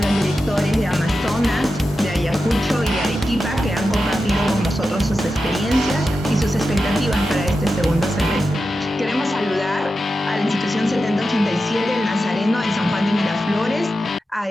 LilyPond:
<<
  \new Staff \with { instrumentName = "Distorted electric guitar" } { \clef bass \time 4/4 \key g \lydian \tempo 4 = 169 r1 | r1 | <d, a, d>8 <d, a,>8 <d, a,>8 <d, a,>8 <d, a,>8 <d, a,>8 <d, a, d>8 <d, a,>8 | <d, a, d>8 <d, a,>8 <d, a,>8 <d, a,>8 <d, a,>8 <d, a,>8 <d, a, d>8 <d, a,>8 |
<g, d g>8 <g, d>8 <g, d>8 <g, d>8 <g, d>8 <g, d>8 <g, d g>8 <g, d>8 | <g, d g>8 <g, d>8 <g, d>8 <g, d>8 <g, d>8 <g, d>8 <g, d g>8 <g, d>8 | r1 | r1 |
r1 | r1 | }
  \new Staff \with { instrumentName = "Overdriven electric guitar" } { \clef bass \time 4/4 \key g \lydian <g, d g>8 <g, d>8 <g, d>8 <g, d>8 <g, d>8 <g, d>8 <g, d g>8 <g, d>8 | <g, d g>8 <g, d>8 <g, d>8 <g, d>8 <g, d>8 <g, d>8 <g, d g>8 <g, d>8 | <d, a, d>8 <d, a,>8 <d, a,>8 <d, a,>8 <d, a,>8 <d, a,>8 <d, a, d>8 <d, a,>8 | <d, a, d>8 <d, a,>8 <d, a,>8 <d, a,>8 <d, a,>8 <d, a,>8 <d, a, d>8 <d, a,>8 |
<g, d g>8 <g, d>8 <g, d>8 <g, d>8 <g, d>8 <g, d>8 <g, d g>8 <g, d>8 | <g, d g>8 <g, d>8 <g, d>8 <g, d>8 <g, d>8 <g, d>8 <g, d g>8 <g, d>8 | <g, d g>4. <g, d g>2~ <g, d g>8 | <g, d g>4. <g, d g>2 <a, e a>8~ |
<a, e a>4 <a, e a>2~ <a, e a>8 <a, e a>8~ | <a, e a>4 <a, e a>2~ <a, e a>8 <g, d g>8 | }
  \new Staff \with { instrumentName = "Picked electric bass" } { \clef bass \time 4/4 \key g \lydian g,,8 g,,8 g,,8 g,,8 g,,8 g,,8 e,8 g,,8 | g,,4 g,,8 g,,8 e,,8 g,,8 g,,8 g,,8 | d,,8 d,,8 d,,8 d,,8 d,,8 d,,8 b,,8 d,,8 | d,,4 d,,8 d,,8 b,,8 d,,8 d,,8 fis,,8 |
g,,8 g,,8 g,,8 g,,8 g,,8 g,,8 e,8 g,,8 | g,,4 g,,8 g,,8 e,,8 g,,8 g,,8 g,,8 | r1 | r1 |
r1 | r1 | }
  \new DrumStaff \with { instrumentName = "Drums" } \drummode { \time 4/4 <cymc bd>8 sn8 <hho bd>8 sn8 <hho bd>8 sn8 <hho bd>8 sn8 | <hho bd>8 sn8 <hho bd>8 sn8 <hho bd>8 sn8 <hho bd>8 sn8 | <cymc bd>8 sn8 <hho bd>8 sn8 <hho bd>8 sn8 <hho bd>8 sn8 | <hho bd>8 sn8 <hho bd>8 sn8 <hho bd>8 sn8 <hho bd>8 sn8 |
<cymc bd>8 sn8 <hho bd>8 sn8 <hho bd>8 sn8 <hho bd>8 sn8 | <hho bd>8 sn8 <hho bd>8 sn8 <hho bd>8 sn8 <hho bd>8 sn8 | r4 r4 r4 r4 | r4 r4 r4 r4 |
r4 r4 r4 r4 | r4 r4 r4 r4 | }
>>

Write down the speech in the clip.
los directores de Amazonas, de Ayacucho y de Arequipa que han compartido con nosotros sus experiencias y sus expectativas para este segundo semestre. Queremos saludar a la institución 7087 El Nazareno de San Juan de Miraflores, a